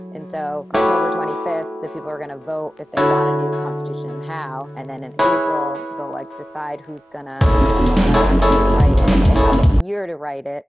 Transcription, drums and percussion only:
7.41 kick, closed hi-hat, crash, shaker
7.59 shaker
7.69 shaker
7.86 closed hi-hat, shaker
7.97 snare, closed hi-hat, shaker
8.14 shaker
8.24 snare, shaker
8.42 closed hi-hat, shaker
8.52 closed hi-hat, shaker
8.70 shaker
8.80 kick, closed hi-hat, shaker
8.97 closed hi-hat, shaker
9.08 snare, closed hi-hat, shaker
9.25 kick, closed hi-hat, shaker
9.36 shaker
9.53 closed hi-hat, shaker
9.63 kick, closed hi-hat, shaker

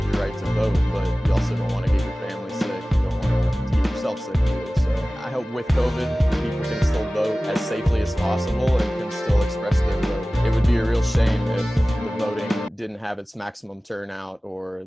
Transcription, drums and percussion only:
0.02 closed hi-hat
0.13 snare, closed hi-hat
0.34 closed hi-hat
0.46 closed hi-hat
0.63 closed hi-hat
0.75 kick, closed hi-hat
0.95 closed hi-hat
1.05 closed hi-hat
1.25 kick, closed hi-hat
1.37 snare, closed hi-hat
1.57 closed hi-hat
1.69 closed hi-hat
1.87 kick, closed hi-hat
1.99 closed hi-hat
2.30 closed hi-hat
2.49 closed hi-hat
2.61 snare, closed hi-hat
2.81 closed hi-hat
2.91 kick, closed hi-hat
3.11 closed hi-hat
3.23 closed hi-hat
3.43 closed hi-hat
3.53 closed hi-hat
3.73 kick, closed hi-hat
3.84 snare, closed hi-hat
4.04 closed hi-hat
4.17 closed hi-hat
4.35 kick, closed hi-hat
4.46 closed hi-hat
4.66 closed hi-hat
4.77 kick, closed hi-hat
4.97 closed hi-hat
5.70 kick, closed hi-hat, crash
5.90 closed hi-hat
6.00 closed hi-hat
6.20 kick, closed hi-hat
6.32 snare, closed hi-hat
6.52 closed hi-hat
6.64 closed hi-hat
6.82 kick, closed hi-hat
6.94 closed hi-hat
7.25 closed hi-hat
7.44 closed hi-hat
7.55 snare, closed hi-hat
7.76 closed hi-hat
7.86 kick, closed hi-hat
8.06 closed hi-hat
8.17 closed hi-hat
8.37 closed hi-hat
8.47 closed hi-hat
8.68 kick, closed hi-hat
8.79 snare, closed hi-hat
8.99 closed hi-hat
9.12 closed hi-hat
9.29 kick, closed hi-hat
9.41 closed hi-hat
9.71 kick, closed hi-hat
9.92 closed hi-hat
10.03 snare, closed hi-hat
10.23 closed hi-hat
10.35 closed hi-hat
10.53 closed hi-hat
10.64 kick, closed hi-hat
10.85 closed hi-hat
10.95 closed hi-hat
11.15 kick, closed hi-hat
11.26 snare, closed hi-hat
11.46 closed hi-hat
11.59 closed hi-hat
11.77 kick, closed hi-hat
11.89 closed hi-hat
12.19 closed hi-hat
12.39 closed hi-hat
12.50 snare, closed hi-hat

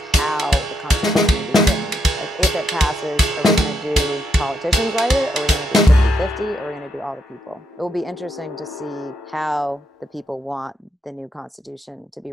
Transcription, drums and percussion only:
0.14 kick, hi-hat pedal, ride
0.39 ride
0.52 kick, ride
0.90 kick, hi-hat pedal, ride
1.03 snare
1.15 snare
1.29 kick, ride
1.54 snare
1.67 kick, hi-hat pedal, ride
1.92 ride
2.05 kick, ride
2.43 kick, hi-hat pedal, ride
2.69 ride
2.81 kick, ride
3.19 kick, hi-hat pedal, ride
3.45 snare
3.57 kick, ride
3.96 kick, hi-hat pedal, ride
4.34 kick, ride
4.72 kick, hi-hat pedal, ride
4.98 ride
5.10 kick, ride
5.36 ride
5.49 kick, hi-hat pedal, ride
5.75 snare, ride
5.87 kick, crash
6.12 cymbal swell

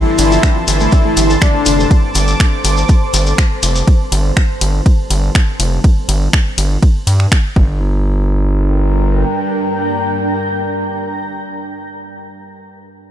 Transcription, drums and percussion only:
0.18 open hi-hat, ride, shekere
0.32 shekere
0.43 finger snap, kick, ride, shekere
0.68 open hi-hat, ride, shekere
0.80 shekere
0.92 kick, ride, shekere
1.17 open hi-hat, ride, shekere
1.30 shekere
1.41 finger snap, kick, ride, shekere
1.66 open hi-hat, ride, shekere
1.80 shekere
1.91 kick, ride, shekere
2.15 open hi-hat, ride, shekere
2.28 shekere
2.40 finger snap, kick, ride, shekere
2.65 open hi-hat, ride, shekere
2.77 shekere
2.89 kick, ride, shekere
3.14 open hi-hat, ride, shekere
3.27 shekere
3.38 finger snap, kick, ride, shekere
3.63 open hi-hat, ride, shekere
3.75 shekere
3.87 kick, ride
4.12 open hi-hat, ride
4.37 finger snap, kick, ride
4.61 open hi-hat, ride
4.86 kick, ride
5.11 open hi-hat, ride
5.35 finger snap, kick, ride
5.60 open hi-hat, ride
5.84 kick, ride
6.09 open hi-hat, ride
6.33 finger snap, kick, ride
6.58 open hi-hat, ride
6.83 kick, ride
7.07 open hi-hat, ride
7.20 finger snap
7.32 finger snap, kick, ride
7.56 kick

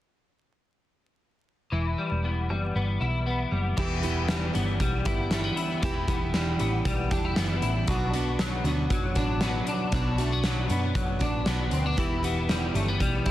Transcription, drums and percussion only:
3.78 kick, crash
4.03 closed hi-hat
4.29 snare, closed hi-hat
4.55 closed hi-hat
4.80 kick, closed hi-hat
5.05 kick, closed hi-hat
5.31 snare, closed hi-hat
5.57 closed hi-hat
5.83 kick, closed hi-hat
6.08 kick, closed hi-hat
6.34 snare, closed hi-hat
6.60 closed hi-hat
6.85 kick, closed hi-hat
7.11 kick, closed hi-hat
7.36 snare, closed hi-hat
7.62 closed hi-hat
7.88 kick, closed hi-hat
8.14 closed hi-hat
8.39 snare, closed hi-hat
8.65 closed hi-hat
8.90 kick, closed hi-hat
9.15 kick, closed hi-hat
9.41 snare, closed hi-hat
9.67 closed hi-hat
9.92 kick, closed hi-hat
10.18 closed hi-hat
10.44 snare, closed hi-hat
10.70 closed hi-hat
10.95 kick, closed hi-hat
11.20 kick, closed hi-hat
11.46 snare, closed hi-hat
11.71 closed hi-hat
11.98 kick, closed hi-hat
12.24 closed hi-hat
12.49 snare, closed hi-hat
12.75 closed hi-hat
13.00 kick, closed hi-hat
13.26 kick, closed hi-hat

